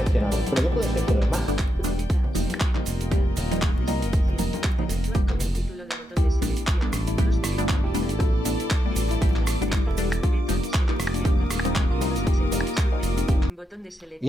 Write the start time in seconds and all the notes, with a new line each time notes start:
Already playing: A1 B3 E4 G4 A4 D5 G5
0.06 kick, closed hi-hat, shaker
0.20 low conga
0.31 A1 G3 A3 B3 D4, open hi-hat, high conga, shaker
0.46 closed hi-hat, high conga, shaker
0.57 kick, clap, closed hi-hat, shaker
0.72 G3 A3 B3 D4, low conga
0.82 A1, open hi-hat, shaker
0.97 closed hi-hat, shaker
1.08 A1 G3 A3 B3 G4, kick, closed hi-hat, shaker
1.22 clap
1.33 open hi-hat, low conga, shaker
1.48 G1 G3 A3 B3 D4, open hi-hat, shaker
1.58 kick, clap, closed hi-hat, shaker
1.74 E1
1.84 G3 A3 B3 D4, open hi-hat, high bongo, high conga, shaker
1.99 closed hi-hat, shaker
2.10 A#3 F4 D#5, kick, closed hi-hat, shaker
2.24 low conga
2.31 F1 F3 G3 A#4
2.35 A#3 D#4, open hi-hat, high conga, shaker
2.50 closed hi-hat, high conga, shaker
2.60 kick, clap, closed hi-hat, shaker
2.75 F3 G3 A#3 D#4, clap, low conga
2.86 F1, open hi-hat, shaker
3.01 D#5, closed hi-hat, shaker
3.11 F3 G3 A#3 G4, kick, closed hi-hat, shaker
3.36 D#1, open hi-hat, low conga, shaker
3.51 F3 G3 A#3 D#4, closed hi-hat, shaker
3.62 kick, clap, closed hi-hat, shaker
3.77 C2
3.87 F3 G3 A#3 D#4, open hi-hat, high conga, shaker
4.02 F1, closed hi-hat, shaker
4.13 kick, closed hi-hat, shaker
4.28 low conga
4.38 F1 F3 G3 A#3 D#4, open hi-hat, high conga, shaker
4.53 closed hi-hat, high conga, shaker
4.63 kick, clap, closed hi-hat, shaker
4.78 F3 G3 A#3 D#4, low conga
4.89 F1, open hi-hat, high bongo, shaker
5.04 closed hi-hat, shaker
5.14 F1 F3 G3 A#3 G4, kick, closed hi-hat, shaker
5.29 clap, high bongo
5.40 F1, open hi-hat, low conga, shaker
5.55 open hi-hat, high bongo, shaker
5.91 clap
6.16 B3 E4 G4 D5 D6, kick, closed hi-hat, sub drop, shaker
6.42 A1 G3 A3 B3 D4, open hi-hat, shaker
6.56 closed hi-hat, shaker
6.61 A4
6.67 kick, clap, closed hi-hat, shaker
6.82 G3 A3 B3 D4, clap
6.91 A1 D5, cross-stick, open hi-hat, shaker
7.07 G3 E4, closed hi-hat, shaker
7.18 G3 A3 B3 G4, kick, closed hi-hat, shaker
7.44 G1, cross-stick, open hi-hat, shaker
7.58 G3 A3 B3 D4, closed hi-hat, shaker
7.69 kick, clap, closed hi-hat, shaker
7.84 E1 E4 G4
7.94 G3 A3 B3 D4, open hi-hat, shaker
8.09 A1, closed hi-hat, shaker
8.20 E4 A4, kick, closed hi-hat, shaker
8.45 A1 G3 A3 B3 D4, open hi-hat, shaker
8.60 closed hi-hat, shaker
8.70 kick, clap, closed hi-hat, shaker
8.85 G3 A3 B3 D4
8.96 A1, open hi-hat, shaker
9.11 G3 E4, closed hi-hat, shaker
9.21 A1 G3 A3 B3 G4, kick, closed hi-hat, shaker
9.36 clap
9.47 cross-stick, open hi-hat, shaker
9.61 G1 G3 A3 B3 D4 E4, closed hi-hat, shaker
9.72 kick, clap, closed hi-hat, shaker
9.87 E1 E4 A4
9.97 G3 A3 B3 D4, open hi-hat, shaker
10.12 closed hi-hat, shaker
10.23 A#3 D4 F4 F5, kick, closed hi-hat, shaker
10.48 F1 F3 G3 A#3 D#4, open hi-hat, shaker
10.52 A#4
10.63 closed hi-hat, shaker
10.73 kick, clap, closed hi-hat, shaker
10.88 F3 G3 A#3 D#4, clap
10.97 F1 D#6, cross-stick, open hi-hat, shaker
11.14 A#3 D4, closed hi-hat, shaker
11.25 F3 G3 A#3 G4, kick, closed hi-hat, shaker
11.51 D#1, cross-stick, open hi-hat, shaker
11.65 D#3 F3 G3 A#3 C4 D#4, closed hi-hat, shaker
11.75 kick, clap, closed hi-hat, shaker
11.91 C2 D4 F4
12.01 F3 G3 A#3 D#4, open hi-hat, shaker
12.16 F1, closed hi-hat, shaker
12.27 D#4 G4, kick, closed hi-hat, shaker
12.52 F1 F3 G3 A#3 D#4, open hi-hat, shaker
12.67 closed hi-hat, shaker
12.77 kick, clap, closed hi-hat, shaker
12.92 F3 G3 A#3 D#4
13.03 F1, open hi-hat, shaker
13.17 C4 D#4, closed hi-hat, shaker
13.28 F1 F3 G3 A#3 G4, kick, closed hi-hat, shaker
13.43 clap